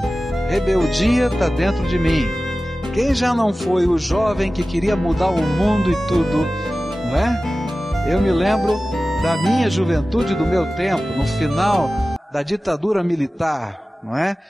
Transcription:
<<
  \new Staff \with { instrumentName = "Harmonica" } { \time 4/4 \key c \major \tempo 4 = 118 gis''8 f''8 e''8 ees''8 d''8 f'8 gis'8 c''8~ | c''2 r2 | r2 a'8 b'8 c''8 des''8 | b'8 c''8 d''8 e''8 f''8 a'8 d''8 f''8 |
e''8 g''8 a''8 bes''8 b''8 g''8 r4 | f''4. e''4 d''8 g''4 | }
  \new Staff \with { instrumentName = "Tine electric piano" } { \time 4/4 \key c \major r1 | r1 | r1 | <a' b' d'' f''>1 |
<g' b' d'' e''>1 | <g' a' c'' e'''>1 | }
  \new Staff \with { instrumentName = "Nylon-string guitar" } { \time 4/4 \key c \major << { <b d' gis'>4 r8 <b d' gis'>4 <b d' gis'>4. | <a c' g'>4 r8 <a c' g'>4. <a c' g'>8 r8 | <e a c'>4. <e a c'>4 <fis bes c'>4. | <f b d'>8 r8 <f b d'>4 r8 <f b d'>4. |
<e b d'>4 r8 <e b d'>4 <e b d'>4. | <a c' g'>4 r8 <a c' g'>4. <a c' g'>4 | } \\ { e2 b,2 | e2 e2 | f,2 c4 r4 | g,2 d2 |
c2 g,2 | d2 a,2 | } >> }
  \new Staff \with { instrumentName = "Upright bass" } { \clef bass \time 4/4 \key c \major e,,8 e,,4. b,,4. e,,8 | e,,8 e,,4. e,4. c,8 | f,,8 f,,4. c,4 aes,,8 aes,,8 | g,,8 g,,4. d,4. g,,8 |
c,8 c,4. g,4. c,8 | d,8 d,4. a,,4. d,8 | }
  \new DrumStaff \with { instrumentName = "Drums" } \drummode { \time 4/4 <hh bd>8 hh8 <hh ss>8 hh8 <hh bd>8 <hh ss>8 hh8 <hh bd>8 | <hh bd ss>8 hh8 hh8 <hh ss>8 <hh bd>8 hh8 <hh ss>8 <hh bd>8 | <hh bd>8 hh8 <hh ss>8 hh8 <hh bd>8 <hh ss>8 hh8 <hh bd>8 | <hh bd ss>8 hh8 hh8 <hh ss>8 <hh bd>8 hh8 <hh ss>8 <hh bd>8 |
<hh bd>8 hh8 <hh ss>8 hh8 <hh bd>8 ss8 hh8 <hh bd>8 | <hh bd ss>8 hh8 hh8 <hh ss>8 <hh bd>8 hh8 <hh ss>8 <hh bd>8 | }
>>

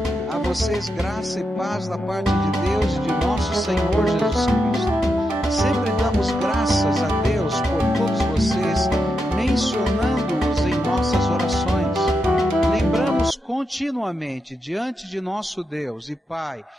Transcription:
<<
  \new Staff \with { instrumentName = "Cavaquinho" } { \time 4/4 \key g \major \tempo 4 = 108 r1 | <d' g' b' fis''>8 <d' g' b' fis''>16 <d' g' b' fis''>16 r16 <g' b' fis''>16 <d' g' b' fis''>16 <g' b' fis''>16 <d' gis' b' e''>16 <gis' b' e''>16 <d' gis' b' e''>16 <d' gis' b' e''>16 r16 <gis' b' e''>16 <d' gis' b' e''>8 | <g' c'' e'' a''>8 <g' c'' e'' a''>16 <g' c'' e'' a''>16 r16 <c'' e'' a''>16 <g' c'' e'' a''>16 <c'' e'' a''>16 <g' a' b' d''>16 <a' b' d''>16 <g' a' b' d''>16 <g' a' b' d''>16 r16 <a' b' d''>16 <g' a' b' d''>8 | <e' g' b' d''>8 <e' g' b' d''>16 <e' g' b' d''>16 r16 <g' b' d''>16 <e' g' b' d''>16 <b' d''>16 <g' a' cis'' g''>16 <a' cis'' g''>16 <g' a' cis'' g''>16 <g' a' cis'' g''>16 r16 <a' cis'' g''>16 <g' a' cis'' g''>8 |
<fis' a' c'' d''>8 <fis' a' c'' d''>16 <fis' a' c'' d''>16 r16 <a' c'' d''>16 <fis' a' c'' d''>16 <a' c'' d''>16 <fis' a' c'' d''>16 <a' c'' d''>16 <fis' a' c'' d''>16 <fis' a' c'' d''>16 r16 <a' c'' d''>16 <fis' a' c'' d''>8 | <d' g' b' e''>8 <d' g' b' e''>16 <d' g' b' e''>16 r16 <g' b' e''>16 <d' g' b' e''>16 <g' b' e''>16 <e' g' b' e''>16 <g' b' e''>16 <e' g' b' e''>16 <e' g' b' e''>16 r16 <g' b' e''>16 <e' g' b' e''>8 | }
  \new Staff \with { instrumentName = "Nylon-string guitar" } { \time 4/4 \key g \major << { <a c' fis'>16 <a c' fis'>8. <a c' fis'>8. <a c' fis'>16 <a c' fis'>8. <a c' fis'>8. <a c' fis'>8 | <fis b d'>16 <fis b d'>8. <fis b d'>8. r16 <b d' gis'>4 <b d' gis'>16 r16 <b d' gis'>16 r16 | <g c' e'>16 <g c' e'>8. <g c' e'>8. r16 <b d' a'>16 <b d' a'>8. <b d' a'>16 r16 <b d' a'>8 | <e b d'>16 <e b d'>8. <e b d'>8. r16 <g cis' e'>16 <g cis' e'>8. <g cis' e'>8 <g cis' e'>16 r16 |
<a c' fis'>16 <a c' fis'>8. <a c' fis'>4 <a c' fis'>16 <a c' fis'>8 <a c' fis'>16 <a c' fis'>8 <a c' fis'>16 r16 | <e b d'>16 <e b d'>8. <e b d'>4 <g b e'>16 <g b e'>8 <g b e'>16 <g b e'>8 <g b e'>16 r16 | } \\ { d4 a,4 d4 a,4 | g,4 d4 e4 b,4 | a,4 e4 g4 d4 | g,4 g,4 a,4 e4 |
d4 a,4 d4 a,4 | g,4 d4 e4 b,4 | } >> }
  \new Staff \with { instrumentName = "Trombone" } { \time 4/4 \key g \major a8 d'16 c'16 a8 fis2 fis16 g16~ | g8 d'16 c'8. b16 b8 gis16 fis8 gis8 a16 b16~ | b8 fis'16 e'8. d'16 d'8 b16 a8 b8 c'16 d'16~ | d'8 b16 a8. b16 cis'4~ cis'16 r8 e16 fis16~ |
fis8 d'16 c'16 b16 c'16 a4 c'16 d'8. b8~ | b8 b8 d'8 g'8 fis'8 e'8 d'8 e'8 | }
  \new Staff \with { instrumentName = "Cello" } { \clef bass \time 4/4 \key g \major r1 | g,4 d4 e,4 e4 | a,4 e,4 g,4 g4 | g,4 b,4 a,4 a,4 |
d4 a,4 d4 d4 | g,4 fis,4 e,4 e4 | }
  \new DrumStaff \with { instrumentName = "Drums" } \drummode { \time 4/4 <bd cymr ss>8 cymr16 <bd cymr ss>16 <bd cymr>16 ss16 cymr16 <bd cymr ss>16 r4 r4 | <bd cymr ss>8 <cymr ss>16 <bd cymr>16 <bd cymr ss>8 cymr16 <bd cymr ss>16 <bd cymr>16 ss16 cymr16 <bd cymr ss>16 <bd cymr>16 ss16 cymr16 <bd cymr>16 | <bd cymr ss>8 <cymr ss>16 <bd cymr>16 <bd cymr ss>8 cymr16 <bd cymr ss>16 <bd cymr>16 ss16 cymr16 <bd cymr ss>16 <bd cymr>16 ss16 cymr16 <bd cymr>16 | <bd cymr ss>8 <cymr ss>16 <bd cymr>16 <bd cymr ss>8 cymr16 <bd cymr ss>16 <bd cymr>16 ss16 cymr16 <bd cymr ss>16 <bd cymr>16 ss16 cymr16 <bd cymr>16 |
<bd cymr ss>8 <cymr ss>16 <bd cymr>16 <bd cymr ss>8 cymr16 <bd cymr ss>16 <bd cymr>16 ss16 cymr16 <bd cymr ss>16 <bd cymr>16 ss16 cymr16 <bd cymr>16 | <bd cymr ss>8 <cymr ss>16 <bd cymr>16 <bd cymr ss>8 cymr16 <bd cymr ss>16 <bd cymr>16 ss16 cymr16 <bd cymr ss>16 <bd cymr>16 ss16 cymr16 <bd cymr>16 | }
>>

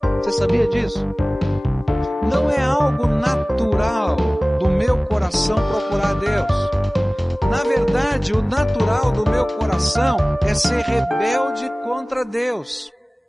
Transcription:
<<
  \new Staff \with { instrumentName = "Soft synth lead" } { \time 4/4 \key g \minor \tempo 4 = 130 c''8 bes'8 bes'2 r4 | r4 c''4 d''4 d''8 c''8~ | c''8 c''8 a'8 c''8 c''4. r8 | d''4 d''8 f''8 d''4 c''4 |
bes'8 bes'4. r2 | d''4 d''8 f''8 d''4 f''4 | g''8 f''4. r2 | }
  \new Staff \with { instrumentName = "Grand piano" } { \time 4/4 \key g \minor << { r1 | r1 | r1 | r1 |
r2 r8 d''8 bes''4 | r1 | r1 | } \\ { <d' g' bes'>2~ <d' g' bes'>8 <d' g' c''>4. | <d' f' a'>1 | <d' f' a'>2.~ <d' f' a'>8 <d' f' a'>8 | <d' g' bes'>1 |
<d' g' bes'>2. <d' g' bes'>4 | <d' f' a'>1 | <d' f' a'>1 | } >> }
  \new Staff \with { instrumentName = "Analog synth bass" } { \clef bass \time 4/4 \key g \minor g,,8 r16 g,,16 g,,8 g,,8 g,,8 g,,8 g,,8 c,8 | d,8 r16 d,16 d,8 d,8 d,8 d,8 d,8 c,8 | d,8 r16 d,16 d,8 d,8 d,8 d,8 d,8 f,,8 | g,,8 r16 g,,16 g,,8 g,,8 g,,8 g,,8 g,,8 f,,8 |
g,,8 r16 g,,16 g,,8 g,,8 g,,8 g,,8 g,,8 c,8 | d,8 r16 d,16 d,8 d,8 d,8 d,8 d,8 c,8 | r1 | }
  \new DrumStaff \with { instrumentName = "Drums" } \drummode { \time 4/4 bd4 sn4 r8 bd8 sn8 bd8 | bd4 sn4 r8 bd8 sn4 | bd4 sn4 bd8 bd8 sn16 sn16 sn16 sn16 | <cymc hh bd>8 hh16 hh16 <hh sn>8 hh16 hh16 <hh bd>8 <hh bd>16 hh16 <hh sn>8 hh16 hh16 |
<hh bd>8 hh16 hh16 <hh sn>8 hh16 hh16 <hh bd>8 <hh bd>16 hh16 <hh sn>8 <hh bd>16 hh16 | <hh bd>8 hh16 hh16 <hh sn>8 hho16 hh16 <hh bd>8 <hh bd>16 hh16 <hh sn>8 hho16 hh16 | r4 r4 r4 r4 | }
>>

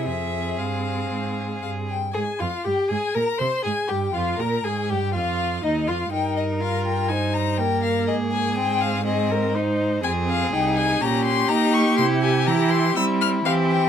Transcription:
<<
  \new Staff \with { instrumentName = "Violin" } { \time 4/4 \key f \minor \tempo 4 = 122 e''4 f''2 f''8 g''8 | \key aes \major aes''8 f''8 g''8 aes''8 bes''8 c'''8 aes''8 g''8 | f''8 bes''8 aes''8 g''8 f''4 ees''8 f''8 | g''8 ees''8 f''8 g''8 aes''8 bes''8 g''8 f''8 |
ees''8 aes''8 g''8 f''8 ees''4 r4 | \key c \phrygian aes''8 f''8 g''8 aes''8 bes''8 c'''8 bes''8 des'''8 | c'''8 aes''8 bes''8 c'''8 e'''8 f'''8 f''8 g''8 | }
  \new Staff \with { instrumentName = "Violin" } { \time 4/4 \key f \minor aes'2.~ aes'8 r8 | \key aes \major aes'8 f'8 g'8 aes'8 bes'8 c''8 aes'8 g'8 | f'8 bes'8 aes'8 g'8 f'4 ees'8 f'8 | bes'2 c''4 bes'4 |
aes'2 aes'8 bes'8 c''4 | \key c \phrygian aes'2 g'2~ | g'2 e'4 g'4 | }
  \new Staff \with { instrumentName = "Viola" } { \time 4/4 \key f \minor c'2.~ c'8 r8 | \key aes \major aes'8 f'8 g'8 aes'8 bes'8 c''8 aes'8 g'8 | f'8 bes'8 aes'8 g'8 f'4 ees'8 f'8 | ees'4 f'4 ees'4 bes4~ |
bes4 c'4 c'4 ees'4 | \key c \phrygian c'4 ees'4 des'4 ees'4 | e'4 e'4 c'4 c'4 | }
  \new Staff \with { instrumentName = "Cello" } { \clef bass \time 4/4 \key f \minor f,4 g,4 aes,4 g,4 | \key aes \major aes,8 f,8 g,8 aes,8 bes,8 c8 aes,8 g,8 | f,8 bes,8 aes,8 g,8 f,4 ees,8 f,8 | g,1 |
aes,1 | \key c \phrygian f,4 c,4 bes,4 bes4 | c4 e4 g4 e4 | }
>>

